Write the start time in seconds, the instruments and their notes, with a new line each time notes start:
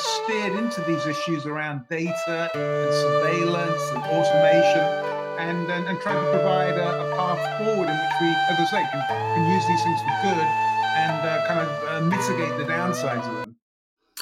Already playing: guzheng E3
0.07 erhu A4
0.31 erhu B4
0.56 erhu D5
2.07 erhu E5
2.48 erhu E5
2.54 guzheng D3, erhu D5
3.53 erhu D5
3.96 erhu A5
4.02 guzheng G3, erhu G5
4.30 guzheng D4
4.55 guzheng G4
4.82 guzheng A4
5.03 erhu B4, guzheng D5
5.12 erhu A4
5.18 erhu B4
6.08 guzheng D3, erhu D5, high woodblock
6.33 erhu E5
6.85 erhu D5
6.92 erhu E5
7.01 erhu D5
7.12 high woodblock, low woodblock
7.37 erhu E5
7.45 erhu G5
7.52 erhu E5
7.88 erhu G5
8.11 erhu G5, high woodblock
8.76 erhu A5
8.84 erhu G5
8.92 erhu E5
9.00 erhu G5
9.09 guzheng A2, erhu A5, high woodblock, low woodblock
10.08 erhu G5, high woodblock
10.32 erhu A5
10.83 erhu G5
11.09 erhu E5, high woodblock, low woodblock
11.60 erhu D5
12.11 guzheng B2, erhu B4, high woodblock
12.41 erhu D5
12.66 erhu D5
12.91 erhu E5
13.11 erhu D5
13.17 erhu B4, low woodblock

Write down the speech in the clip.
steered into these issues around data and surveillance and automation and, and, and tried to provide a, a, path forward in which we, as I say, can, can use these things for good and uh, kind of uh, mitigate the downsides of them.